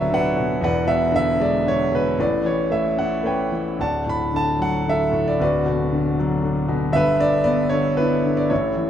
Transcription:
0.00 0.58 D1 medium
0.00 0.57 D2 medium
0.00 0.33 B2 soft
0.00 0.10 D3 medium
0.00 0.60 F#3 medium
0.00 0.63 F#4 medium
0.00 0.14 B4 medium
0.00 0.64 C#5 medium
0.00 0.14 D5 medium
0.00 0.11 E5 medium
0.10 0.60 D3 medium
0.10 0.60 B4 medium
0.10 0.59 D5 medium
0.10 0.48 F#5 loud
0.36 0.61 B2 medium
0.61 2.14 E1 medium
0.61 2.14 E2 medium
0.61 1.36 B4 medium
0.61 1.36 D5 medium
0.61 0.89 F#5 medium
0.87 1.88 B2 medium
0.87 1.11 E5 loud
1.12 1.64 D3 medium
1.16 1.41 E5 loud
1.40 2.16 G#3 medium
1.40 1.65 D5 medium
1.65 2.16 D3 medium
1.65 1.94 C#5 medium
1.91 2.17 B2 medium
1.91 2.18 B4 medium
2.18 3.76 A1 medium
2.18 3.76 A2 medium
2.18 2.94 B4 medium
2.18 2.44 D5 medium
2.45 3.50 E3 soft
2.45 2.72 C#5 medium
2.71 3.22 A3 soft
2.71 2.99 E5 medium
2.97 3.77 C#4 soft
2.97 3.26 F#5 medium
3.23 3.77 A3 soft
3.23 3.76 B4 medium
3.23 3.77 C#5 medium
3.23 3.64 G5 medium
3.52 3.79 E3 soft
3.79 5.35 D1 medium
3.79 5.35 D2 medium
3.79 4.56 D5 medium
3.79 4.56 F#5 medium
3.79 4.08 A5 medium
4.06 5.10 A2 soft
4.06 4.35 B5 medium
4.33 4.85 D3 medium
4.33 4.62 A5 loud
4.59 5.37 F#3 soft
4.59 4.86 F#5 medium
4.86 5.38 D3 soft
4.86 5.38 A4 medium
4.86 5.29 E5 medium
5.12 5.38 A2 medium
5.28 5.40 D5 medium
5.40 6.90 D1 medium
5.40 6.90 D2 medium
5.40 6.16 F#4 medium
5.40 6.16 B4 medium
5.40 6.16 D5 medium
5.65 6.65 B2 medium
5.92 6.41 D3 medium
6.19 6.92 F#3 medium
6.43 6.92 D3 medium
6.68 6.93 B2 medium
6.92 8.46 G1 medium
6.92 8.45 G2 medium
6.92 7.69 B4 medium
6.92 7.20 E5 loud
7.20 7.70 D3 medium
7.20 7.43 D5 loud
7.44 7.96 B3 medium
7.44 7.72 D5 loud
7.69 8.23 D3 medium
7.69 7.98 C#5 medium
7.97 8.49 B3 medium
7.97 8.48 D4 medium
7.97 8.47 E4 medium
7.97 8.38 B4 medium
8.25 8.50 D3 medium
8.37 8.51 D5 medium
8.50 8.90 A1 medium
8.50 8.90 A2 medium
8.50 8.90 E4 medium
8.50 8.90 C#5 medium
8.77 8.90 E3 soft

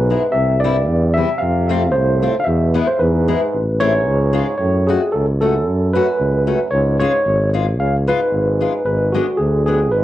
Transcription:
0.00 0.16 B1 loud
0.00 0.28 G#2 medium
0.00 0.35 B4 medium
0.10 0.21 G#3 soft
0.10 0.22 B3 soft
0.10 0.22 E4 medium
0.29 0.58 C3 medium
0.29 0.60 E5 medium
0.34 0.89 C2 medium
0.58 1.10 G2 medium
0.58 1.17 D5 medium
0.64 0.75 G3 medium
0.64 0.75 C4 soft
0.64 0.76 E4 medium
0.88 1.23 E2 loud
1.13 1.37 C3 medium
1.13 1.41 E5 loud
1.17 1.28 G3 medium
1.17 1.29 C4 soft
1.17 1.29 E4 soft
1.37 1.89 C3 medium
1.37 1.95 F5 medium
1.42 1.96 F2 medium
1.69 1.81 A3 medium
1.69 1.81 C4 medium
1.69 1.82 F4 medium
1.91 2.36 A2 medium
1.91 2.36 C5 medium
1.95 2.29 C2 medium
2.22 2.34 A3 soft
2.22 2.34 C4 soft
2.22 2.34 F4 medium
2.38 2.42 D3 medium
2.38 2.47 F5 medium
2.43 2.82 B2 medium
2.43 2.87 E5 medium
2.47 2.81 E2 medium
2.74 2.86 G#3 medium
2.74 2.86 B3 medium
2.74 2.87 E4 medium
2.84 2.95 A2 medium
2.84 3.00 C5 medium
2.96 3.34 E2 loud
2.96 3.61 G#2 medium
2.96 4.30 B4 medium
3.28 3.39 G#3 medium
3.28 3.39 B3 soft
3.28 3.39 E4 medium
3.54 4.08 A1 medium
3.78 4.54 G#2 medium
3.78 3.92 A3 medium
3.78 3.92 C4 medium
3.78 3.92 E4 medium
3.78 4.57 C#5 loud
4.07 4.42 C#2 loud
4.33 4.45 G#3 medium
4.33 4.46 C#4 soft
4.33 4.46 F4 medium
4.58 4.96 F#2 medium
4.58 4.85 A2 medium
4.58 4.88 C#5 medium
4.86 5.11 F2 medium
4.86 5.00 A3 medium
4.86 5.00 C#4 medium
4.86 5.01 F#4 medium
4.86 5.14 G#4 medium
5.12 5.69 C#2 medium
5.12 5.25 F#2 medium
5.12 5.25 A4 medium
5.41 5.90 F#2 medium
5.41 5.53 A3 medium
5.41 5.53 C#4 soft
5.41 5.53 F#4 soft
5.41 5.95 A4 medium
5.67 6.01 F#2 medium
5.94 6.67 F#2 medium
5.94 6.06 A3 medium
5.94 6.06 C#4 medium
5.94 6.06 F#4 medium
5.94 6.67 B4 medium
6.20 6.54 C#2 medium
6.47 6.58 A3 medium
6.47 6.58 C#4 soft
6.47 6.58 F#4 soft
6.71 7.07 C#2 loud
6.71 6.98 G#2 medium
6.71 6.97 C#5 medium
7.00 7.49 G#2 medium
7.00 7.11 G#3 medium
7.00 7.12 C#4 medium
7.00 7.12 F4 medium
7.00 7.49 C#5 medium
7.25 7.79 G#1 medium
7.54 7.64 G#3 medium
7.54 7.65 C#4 soft
7.54 7.65 F4 medium
7.78 8.13 C#2 medium
7.78 7.95 C#3 medium
7.78 7.96 F5 medium
8.07 8.81 G#2 medium
8.07 8.18 G#3 medium
8.07 8.18 C#4 medium
8.07 8.19 F4 medium
8.07 8.84 B4 medium
8.32 8.66 G#1 medium
8.61 8.72 G#3 soft
8.61 8.72 C#4 soft
8.61 8.72 F4 soft
8.85 9.19 G#1 medium
8.85 9.11 G#2 medium
8.85 9.14 B4 medium
9.12 9.36 D2 medium
9.12 9.25 G#3 medium
9.12 9.25 B3 soft
9.12 9.26 D4 medium
9.12 9.39 F#4 medium
9.37 9.64 D2 medium
9.37 9.94 D2 medium
9.37 9.65 G#4 medium
9.66 9.90 F2 medium
9.66 9.78 G#3 soft
9.66 9.78 B3 soft
9.66 9.79 D4 soft
9.66 9.90 G#4 medium
9.91 10.03 G#1 medium
9.91 10.03 G#2 medium
9.91 10.03 B4 medium

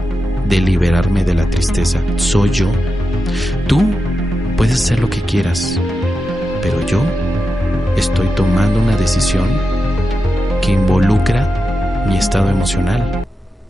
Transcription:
0.00 5.74 F1 medium
0.00 13.24 F3 medium
0.00 13.24 C4 medium
0.00 13.24 D#4 medium
0.00 5.75 G#4 medium
0.00 13.24 G#4 medium
0.11 0.19 F3 medium
0.24 0.32 G#2 medium
0.37 0.49 C3 medium
0.50 0.55 F3 medium
0.63 0.72 F2 loud
0.76 0.81 C3 medium
0.90 0.98 F2 medium
1.03 1.08 G#2 loud
1.16 1.24 F3 medium
1.29 1.42 F2 medium
1.42 1.55 C3 medium
1.55 1.60 F2 loud
1.69 1.74 G#3 loud
1.82 1.90 F2 loud
1.95 2.03 C3 medium
2.08 2.20 F3 medium
2.21 2.30 F3 medium
2.34 2.43 G#2 medium
2.48 2.60 C3 medium
2.61 2.66 F3 loud
2.74 2.82 F2 loud
2.87 2.92 C3 medium
3.00 3.09 F2 medium
3.13 3.18 G#2 loud
3.26 3.35 F3 medium
3.40 3.52 F2 medium
3.53 3.65 C3 medium
3.66 3.71 F2 loud
3.79 3.84 G#3 loud
3.92 4.01 F2 loud
4.05 4.14 C3 medium
4.18 4.30 F3 medium
4.32 4.40 F3 medium
4.45 4.53 G#2 medium
4.58 4.70 C3 medium
4.71 4.76 F3 loud
4.84 4.93 F2 loud
4.97 5.06 C3 loud
5.10 5.22 F2 medium
5.24 5.29 F2 medium
5.37 5.42 G#3 medium
5.50 5.55 F2 medium
5.63 5.72 C3 medium
5.76 13.24 F1 medium
5.76 5.81 F2 loud
5.76 6.05 A#4 medium
5.76 13.24 C5 medium
5.89 5.94 G#3 loud
6.02 6.11 F2 loud
6.02 6.83 C5 medium
6.15 6.24 C3 medium
6.29 6.41 F3 medium
6.42 6.51 F3 medium
6.55 6.64 G#2 medium
6.68 6.81 C3 medium
6.81 6.87 F3 loud
6.81 7.88 D5 loud
6.95 7.03 F2 loud
7.08 7.13 C3 medium
7.21 7.30 F2 medium
7.34 7.39 G#2 loud
7.47 7.56 F3 medium
7.61 7.73 F2 medium
7.74 7.86 C3 medium
7.87 7.92 F2 loud
7.87 8.15 C5 loud
8.00 8.05 G#3 loud
8.13 8.22 F2 loud
8.13 8.92 D5 loud
8.27 8.35 C3 medium
8.40 8.52 F3 medium
8.53 8.61 F3 medium
8.66 8.74 G#2 medium
8.79 8.92 C3 medium
8.92 8.97 F3 loud
8.92 9.99 D#5 loud
9.05 9.14 F2 loud
9.18 9.24 C3 medium
9.32 9.40 F2 medium
9.45 9.50 G#2 loud
9.58 9.66 F3 medium
9.71 9.84 F2 medium
9.84 9.97 C3 medium
9.98 10.03 F2 loud
9.98 10.26 G#4 loud
10.11 10.16 G#3 loud
10.24 10.32 F2 loud
10.24 10.52 A#4 loud
10.37 10.45 C3 medium
10.50 10.62 F3 medium
10.50 11.03 C5 loud
10.63 10.72 F3 medium
10.76 10.85 G#2 medium
10.90 11.02 C3 medium
11.03 11.08 F3 loud
11.03 13.24 F5 loud
11.16 11.24 F2 loud
11.29 11.34 C3 medium
11.42 11.51 F2 medium
11.55 11.60 G#2 loud
11.68 11.77 F3 medium
11.82 11.94 F2 medium
11.95 12.07 C3 medium
12.08 12.13 F2 loud
12.21 12.26 G#3 loud
12.34 12.43 F2 loud
12.47 12.56 C3 medium
12.60 12.73 F3 medium
12.74 12.82 F3 medium
12.87 12.95 G#2 medium
13.00 13.13 C3 medium
13.13 13.18 F3 loud

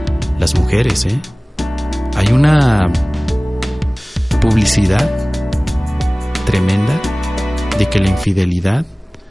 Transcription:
0.00 1.26 B2 medium
0.00 1.26 F#3 medium
0.00 1.27 A3 medium
0.00 1.27 D4 loud
0.00 0.19 E4 medium
0.07 0.57 D2 medium
0.07 kick medium
0.22 kick medium
0.22 closed hi-hat loud
0.56 1.05 B1 loud
0.56 0.73 F#4 medium
0.56 kick loud
0.56 closed hi-hat medium
0.90 snare loud
0.90 snare medium
0.90 closed hi-hat medium
1.09 closed hi-hat medium
1.24 closed hi-hat medium
1.58 2.76 B1 loud
1.58 2.69 B2 medium
1.58 2.69 F#3 medium
1.58 2.69 A3 medium
1.58 2.70 D4 loud
1.58 closed hi-hat loud
1.78 closed hi-hat medium
1.91 2.22 E4 medium
1.91 closed hi-hat medium
2.13 closed hi-hat medium
2.26 2.57 D4 medium
2.26 snare loud
2.26 snare medium
2.26 closed hi-hat medium
2.59 3.24 F#4 medium
2.59 closed hi-hat medium
2.79 3.30 D2 medium
2.79 3.88 B2 medium
2.79 3.88 F#3 medium
2.79 3.88 A3 medium
2.79 3.89 D4 loud
2.95 kick medium
2.95 closed hi-hat loud
3.14 snare soft
3.28 3.78 B1 medium
3.28 3.79 A4 medium
3.28 kick medium
3.28 closed hi-hat medium
3.63 snare loud
3.63 snare medium
3.63 closed hi-hat medium
3.82 kick loud
3.97 open hi-hat soft
4.16 kick medium
4.30 5.48 B1 loud
4.30 4.95 B2 medium
4.30 8.24 D3 medium
4.30 4.95 F#3 medium
4.30 8.24 A3 medium
4.30 4.95 A3 medium
4.30 8.24 B3 medium
4.30 4.96 D4 loud
4.30 kick loud
4.30 closed hi-hat loud
4.30 shaker medium
4.50 closed hi-hat medium
4.50 shaker medium
4.65 4.96 E5 medium
4.65 closed hi-hat medium
4.65 shaker medium
4.84 closed hi-hat medium
4.84 shaker soft
4.98 6.71 B2 medium
4.98 6.72 F#3 medium
4.98 6.72 A3 medium
4.98 6.72 D4 loud
4.98 5.30 D5 medium
4.98 snare loud
4.98 snare medium
4.98 closed hi-hat medium
4.98 shaker medium
5.18 shaker soft
5.33 5.64 E5 medium
5.33 closed hi-hat medium
5.33 shaker soft
5.53 6.03 D2 medium
5.53 kick medium
5.53 shaker medium
5.67 8.24 D4 medium
5.67 8.24 F#4 loud
5.67 8.24 B4 loud
5.67 kick medium
5.67 closed hi-hat loud
5.67 shaker medium
5.87 shaker medium
6.00 6.50 B1 medium
6.00 6.18 F#5 medium
6.00 kick loud
6.00 closed hi-hat medium
6.00 shaker soft
6.21 shaker soft
6.35 snare loud
6.35 snare medium
6.35 closed hi-hat loud
6.35 shaker medium
6.55 closed hi-hat medium
6.55 shaker medium
6.69 closed hi-hat medium
6.89 shaker soft
7.03 8.21 B1 loud
7.03 8.14 B2 medium
7.03 8.14 F#3 loud
7.03 8.15 A3 loud
7.03 8.15 D4 loud
7.03 closed hi-hat loud
7.03 shaker medium
7.23 closed hi-hat medium
7.23 shaker medium
7.37 7.68 E5 medium
7.37 closed hi-hat medium
7.37 shaker medium
7.57 closed hi-hat medium
7.57 shaker soft
7.72 8.03 D5 medium
7.72 snare loud
7.72 snare medium
7.72 closed hi-hat medium
7.72 shaker medium
7.91 shaker soft
8.06 8.24 F#5 medium
8.06 closed hi-hat medium
8.06 shaker soft

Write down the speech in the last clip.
las mujeres, ¿eh? Hay una publicidad tremenda de que la infidelidad,